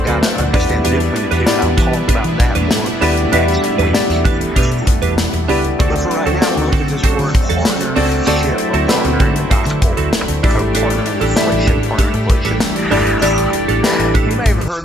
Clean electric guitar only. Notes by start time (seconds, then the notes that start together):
0.07 C4 F#4 A4
0.23 muted clean electric guitar stroke
0.39 muted clean electric guitar stroke
0.54 D4 G4 B4
0.69 muted clean electric guitar stroke
0.84 D4 G4 B4
1.00 muted clean electric guitar stroke
1.16 muted clean electric guitar stroke
1.31 D4 G4 B4
1.62 muted clean electric guitar stroke
1.77 D4 G4 B4
1.93 muted clean electric guitar stroke
2.08 D4 G4 B4
2.24 muted clean electric guitar stroke
2.40 muted clean electric guitar stroke
2.55 D4 G4 B4
2.71 muted clean electric guitar stroke
2.86 muted clean electric guitar stroke
3.01 D4 G4 B4
3.17 muted clean electric guitar stroke
3.32 D4 G4 B4
3.47 muted clean electric guitar stroke
3.63 muted clean electric guitar stroke
3.78 D4 G4 B4
4.09 muted clean electric guitar stroke
4.25 D4 G4 B4
4.40 muted clean electric guitar stroke
4.56 D4 G4 B4
4.71 muted clean electric guitar stroke
4.87 muted clean electric guitar stroke
5.02 D4 G4 B4
5.17 muted clean electric guitar stroke
5.33 muted clean electric guitar stroke
5.48 D4 G4 B4
5.64 muted clean electric guitar stroke
5.79 C4 F#4 A4
5.95 muted clean electric guitar stroke
6.10 muted clean electric guitar stroke
6.26 C4 F#4 A4
6.57 muted clean electric guitar stroke
6.72 C4 F#4 A4
6.88 muted clean electric guitar stroke
7.03 C4 F#4 A4
7.19 muted clean electric guitar stroke
7.34 muted clean electric guitar stroke
7.49 C4 F#4 A4
7.65 muted clean electric guitar stroke
7.81 muted clean electric guitar stroke
7.96 C4 F#4 A4
8.11 muted clean electric guitar stroke
8.27 C4 F#4 A4
8.43 muted clean electric guitar stroke
8.58 muted clean electric guitar stroke
8.73 C4 F#4 A4
9.04 muted clean electric guitar stroke
9.20 C4 F#4 A4
9.36 muted clean electric guitar stroke
9.50 C4 F#4 A4
9.66 muted clean electric guitar stroke
9.82 muted clean electric guitar stroke
9.97 C4 F#4 A4
10.13 muted clean electric guitar stroke
10.28 muted clean electric guitar stroke
10.43 D4 G4 A4
10.59 muted clean electric guitar stroke
10.74 D4 G4 A4
10.90 muted clean electric guitar stroke
11.06 muted clean electric guitar stroke
11.21 D4 G4 A4
11.52 muted clean electric guitar stroke
11.67 D4 G4 A4
11.83 muted clean electric guitar stroke
11.98 D4 G4 A4
12.14 muted clean electric guitar stroke
12.30 muted clean electric guitar stroke
12.45 D4 G4 A4
12.61 muted clean electric guitar stroke
12.76 muted clean electric guitar stroke
12.91 D4 G4 A4
13.07 muted clean electric guitar stroke
13.22 D4 G4 A4
13.38 muted clean electric guitar stroke
13.53 muted clean electric guitar stroke
13.68 D4 G4 A4
13.99 muted clean electric guitar stroke
14.14 D4 G4 A4
14.30 muted clean electric guitar stroke
14.61 muted clean electric guitar stroke